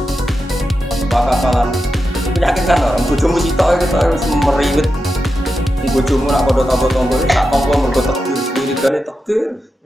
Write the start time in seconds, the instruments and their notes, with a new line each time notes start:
Already playing: synth texture C#4, ambient pad F#5
0.08 analog synth bass F#1, supersaw synth C#4, synth arpeggio sound F#4, open hi-hat
0.18 analog synth bass F#1, supersaw synth B4, closed hi-hat
0.29 synth arpeggio sound F#3, supersaw synth C#4, kick, snare, closed hi-hat
0.39 analog synth bass F#1, synth arpeggio sound F#3, supersaw synth C#4, closed hi-hat
0.49 analog synth bass F#1, synth arpeggio sound F#3, supersaw synth B4, open hi-hat
0.60 analog synth bass F#1, synth arpeggio sound E3, supersaw synth C#4, closed hi-hat
0.70 supersaw synth C#4, kick, closed hi-hat
0.80 analog synth bass F#1, supersaw synth C#5, closed hi-hat
0.91 analog synth bass E1, synth arpeggio sound A#3, supersaw synth C#4, open hi-hat
1.01 analog synth bass F#1, synth arpeggio sound F#3, supersaw synth C#4, closed hi-hat
1.11 synth arpeggio sound F#3, supersaw synth B4, kick, snare, closed hi-hat
1.22 analog synth bass G1, synth arpeggio sound A#3, supersaw synth C#4, closed hi-hat
1.32 analog synth bass G1, synth arpeggio sound F#3, supersaw synth C#4, open hi-hat
1.43 analog synth bass G1, synth arpeggio sound C#4, supersaw synth C#4, closed hi-hat
1.53 synth arpeggio sound F#3, supersaw synth C#5, kick, closed hi-hat
1.63 analog synth bass F#1, supersaw synth F#4, synth arpeggio sound F#4, closed hi-hat
1.74 analog synth bass F#2, supersaw synth F#4, synth arpeggio sound F#4, open hi-hat
1.84 analog synth bass F#1, supersaw synth C#5, closed hi-hat
1.94 synth arpeggio sound F#3, supersaw synth F#4, kick, snare, closed hi-hat
2.05 analog synth bass A#1, synth arpeggio sound F#3, supersaw synth F#4, closed hi-hat
2.15 analog synth bass A#1, synth arpeggio sound F#3, supersaw synth A#4, snare, open hi-hat
2.25 analog synth bass A#1, synth arpeggio sound E3, supersaw synth F#4, closed hi-hat
2.36 supersaw synth F#4, kick, closed hi-hat
2.46 analog synth bass E1, supersaw synth F#4, closed hi-hat
2.56 analog synth bass E1, synth arpeggio sound F#3, supersaw synth F#4, open hi-hat
2.67 analog synth bass E1, synth arpeggio sound F#3, supersaw synth F#4, closed hi-hat
2.77 supersaw synth F#4, kick, snare, closed hi-hat
2.87 analog synth bass E1, synth arpeggio sound C#4, supersaw synth F#4, closed hi-hat
2.98 analog synth bass E1, synth arpeggio sound F#3, supersaw synth F#4, open hi-hat
3.08 analog synth bass E1, synth arpeggio sound A#3, supersaw synth F#4, closed hi-hat
3.18 synth arpeggio sound F#3, supersaw synth F#4, kick, closed hi-hat
3.29 analog synth bass F#1, supersaw synth F#3, synth arpeggio sound F#4, closed hi-hat
3.39 analog synth bass F#1, supersaw synth F#3, synth arpeggio sound F#4, open hi-hat
3.49 analog synth bass F#1, supersaw synth F#4, closed hi-hat
3.60 synth arpeggio sound F#3, supersaw synth F#3, kick, snare, closed hi-hat
3.70 analog synth bass F#1, synth arpeggio sound F#3, supersaw synth F#3, closed hi-hat
3.80 analog synth bass F#1, synth arpeggio sound F#3, supersaw synth F#4, open hi-hat
3.91 analog synth bass F#1, synth arpeggio sound E3, supersaw synth F#3, closed hi-hat
4.01 supersaw synth F#3, kick, closed hi-hat
4.12 analog synth bass F#1, supersaw synth A#4, closed hi-hat
4.22 analog synth bass E1, supersaw synth F#3, synth arpeggio sound A#3, open hi-hat
4.32 analog synth bass F#1, synth arpeggio sound F#3, supersaw synth F#3, closed hi-hat
4.43 synth arpeggio sound F#3, supersaw synth F#4, kick, snare, closed hi-hat
4.53 analog synth bass G1, supersaw synth F#3, synth arpeggio sound A#3, closed hi-hat
4.63 analog synth bass G1, synth arpeggio sound F#3, supersaw synth F#3, open hi-hat
4.74 analog synth bass G1, supersaw synth F#3, synth arpeggio sound C#4, closed hi-hat
4.84 synth arpeggio sound F#3, supersaw synth A#4, kick, closed hi-hat
4.94 analog synth bass F#1, supersaw synth C#4, synth arpeggio sound F#4, closed hi-hat
5.05 analog synth bass F#2, supersaw synth C#4, synth arpeggio sound F#4, open hi-hat
5.15 analog synth bass F#1, supersaw synth A#4, closed hi-hat
5.25 synth arpeggio sound F#3, supersaw synth C#4, kick, snare, closed hi-hat
5.36 analog synth bass A#1, synth arpeggio sound F#3, supersaw synth C#4, closed hi-hat
5.46 analog synth bass A#1, synth arpeggio sound F#3, supersaw synth A#4, snare, open hi-hat
5.56 analog synth bass A#1, synth arpeggio sound E3, supersaw synth C#4, closed hi-hat
5.67 supersaw synth C#4, kick, closed hi-hat
5.77 analog synth bass E1, supersaw synth C#5, closed hi-hat
5.87 analog synth bass E1, synth arpeggio sound A#3, supersaw synth C#4, open hi-hat
5.98 analog synth bass E1, synth arpeggio sound F#3, supersaw synth C#4, closed hi-hat
6.08 synth arpeggio sound F#3, supersaw synth A#4, kick, snare, closed hi-hat
6.18 analog synth bass E1, synth arpeggio sound A#3, supersaw synth C#4, closed hi-hat
6.29 analog synth bass E1, synth arpeggio sound F#3, supersaw synth C#4, open hi-hat
6.39 analog synth bass E1, supersaw synth C#4, synth arpeggio sound C#4, closed hi-hat
6.49 synth arpeggio sound F#3, supersaw synth C#5, kick, closed hi-hat
6.60 analog synth bass F#1, supersaw synth F#4, synth arpeggio sound F#4, closed hi-hat
6.70 analog synth bass F#1, supersaw synth F#4, synth arpeggio sound F#4, open hi-hat
6.80 analog synth bass F#1, supersaw synth C#5, closed hi-hat
6.91 synth arpeggio sound F#3, supersaw synth F#4, kick, snare, closed hi-hat
7.01 analog synth bass F#1, synth arpeggio sound F#3, supersaw synth F#4, closed hi-hat
7.11 analog synth bass F#1, synth arpeggio sound F#3, supersaw synth C#5, open hi-hat
7.22 analog synth bass F#1, synth arpeggio sound E3, supersaw synth F#4, closed hi-hat
7.32 supersaw synth F#4, kick, closed hi-hat
7.43 analog synth bass F#1, supersaw synth E5, closed hi-hat
7.53 analog synth bass E1, synth arpeggio sound A#3, supersaw synth F#4, open hi-hat
7.63 analog synth bass F#1, synth arpeggio sound F#3, supersaw synth F#4, closed hi-hat
7.74 synth arpeggio sound F#3, supersaw synth C#5, kick, snare, closed hi-hat
7.84 analog synth bass G1, synth arpeggio sound A#3, supersaw synth F#4, closed hi-hat
7.94 analog synth bass G1, synth arpeggio sound F#3, supersaw synth F#4, open hi-hat
8.05 analog synth bass G1, synth arpeggio sound C#4, supersaw synth F#4, closed hi-hat
8.15 synth arpeggio sound F#3, supersaw synth A#4, closed hi-hat
8.25 supersaw synth C#4, synth arpeggio sound F#4, closed hi-hat
8.36 supersaw synth C#4, synth arpeggio sound F#4, open hi-hat
8.46 supersaw synth A#4, closed hi-hat
8.56 synth arpeggio sound F#3, supersaw synth C#4, snare, closed hi-hat
8.67 synth arpeggio sound F#3, supersaw synth C#4, closed hi-hat
8.77 synth arpeggio sound F#3, supersaw synth A#4, snare, open hi-hat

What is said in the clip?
Wakafalan meyakinkan orang bojomu sitok kita wis meriwit. Bojomu nak kodho tangga-tangga tak tampa mergo takdir, wiridane takdir.